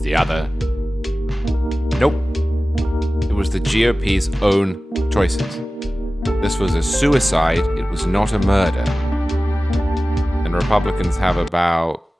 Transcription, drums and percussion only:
0.17 snare, closed hi-hat
0.61 kick, closed hi-hat
1.04 closed hi-hat
1.29 snare
1.48 kick, closed hi-hat
1.71 closed hi-hat
1.91 snare, closed hi-hat
2.35 closed hi-hat
2.78 kick, closed hi-hat
3.02 closed hi-hat
3.22 kick, closed hi-hat
3.65 snare, closed hi-hat
4.09 kick, closed hi-hat
4.33 snare
4.52 closed hi-hat
4.96 closed hi-hat
5.19 kick
5.39 snare, closed hi-hat
5.82 closed hi-hat
6.25 kick, closed hi-hat
6.49 closed hi-hat
6.68 kick, closed hi-hat
7.12 snare, closed hi-hat
7.56 kick, closed hi-hat
7.99 closed hi-hat
8.24 snare
8.42 kick, closed hi-hat
8.66 closed hi-hat
8.86 snare, closed hi-hat
9.29 closed hi-hat
9.73 kick, closed hi-hat
9.97 closed hi-hat
10.17 kick, closed hi-hat
10.61 snare, closed hi-hat
11.04 kick, closed hi-hat
11.29 snare

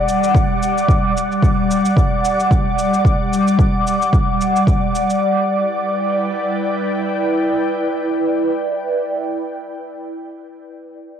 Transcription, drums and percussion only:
0.09 shaker
0.24 shaker
0.35 kick, shaker
0.63 shaker
0.78 shaker
0.89 kick, shaker
1.17 shaker
1.32 shaker
1.43 kick, shaker
1.71 shaker
1.85 shaker
1.97 kick, shaker
2.25 shaker
2.40 shaker
2.51 kick, shaker
2.79 shaker
2.94 shaker
3.05 kick, shaker
3.33 shaker
3.48 shaker
3.59 kick, shaker
3.87 shaker
4.02 shaker
4.13 kick, shaker
4.41 shaker
4.56 shaker
4.67 kick, shaker
4.95 shaker
5.10 shaker

